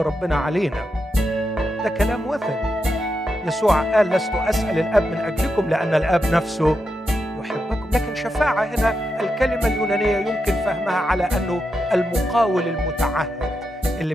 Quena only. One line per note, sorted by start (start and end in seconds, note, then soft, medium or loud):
1.15 1.54 C#5 medium
1.58 1.97 C#5 medium
1.99 2.09 E5 medium
2.42 2.81 E5 medium
2.83 2.91 F#5 medium
2.90 3.00 E5 medium
2.98 3.43 F#5 medium
3.43 3.67 E5 medium
3.43 3.47 F#5 medium
3.67 4.12 E5 medium
4.10 4.53 F#5 medium
4.53 4.63 E5 medium
4.62 4.69 F#5 medium
4.68 4.95 E5 medium
4.95 5.07 E5 medium
5.06 5.13 F#5 medium
5.11 5.39 E5 medium
5.40 7.04 C#5 medium
7.93 8.32 D5 medium
8.38 8.75 D5 medium
8.78 9.17 E5 medium
9.20 9.64 E5 medium
9.62 10.24 F#5 medium
10.25 10.44 E5 medium
10.47 10.90 E5 medium
10.88 11.30 F#5 medium
11.32 11.71 E5 medium
11.75 12.13 E5 medium
12.18 13.81 D5 medium